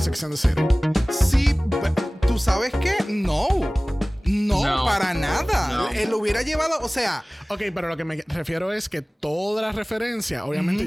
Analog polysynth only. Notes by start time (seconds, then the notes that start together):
Already playing: B3 D#4 F#4 G#4
0.57 C#4 F4 F#4 A#4
1.08 C#4 F4 F#4 G#4
1.59 F#4 A#4
1.72 C#4 F4 F#4 A#4
1.97 C#4 F4 F#4 A#4
2.22 C#4 F4 F#4 A#4
2.48 C#4 F4 F#4 C#5
2.73 C#4 F4 F#4 A#4
3.62 C#4 F4 G#4 A#4
5.14 C#4 F4 G#4 C#5
5.27 C#4 D#4 F#4 A#4
5.65 F#4 G#4
5.78 C#4 D#4 F#4 C#5
6.03 C#4 D#4 F#4 A#4
6.28 C#4 D#4 F#4 B4
6.54 C#4 D#4 F#4 A#4
6.80 C#4 D#4 F#4 G#4
6.87 A#4
7.69 B3 D#4 F#4 G#4
9.22 B3 D#4 F#4 G#4